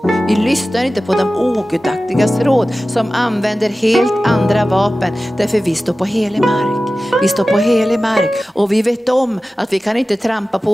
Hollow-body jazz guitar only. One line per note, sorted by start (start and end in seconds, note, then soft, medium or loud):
0.00 0.10 A#4 medium
0.09 1.12 A4 medium
1.13 1.83 G#4 medium
1.85 3.89 F#4 medium
3.95 6.00 G#4 medium
6.43 7.12 B4 medium
7.13 7.47 C#5 medium
7.48 8.17 D#5 medium
8.17 8.42 C#5 loud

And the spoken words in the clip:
Vi lyssnar inte på de ogudaktigas råd som använder helt andra vapen, därför vi står på helig mark. Vi står på helig mark och vi vet om att vi kan inte trampa på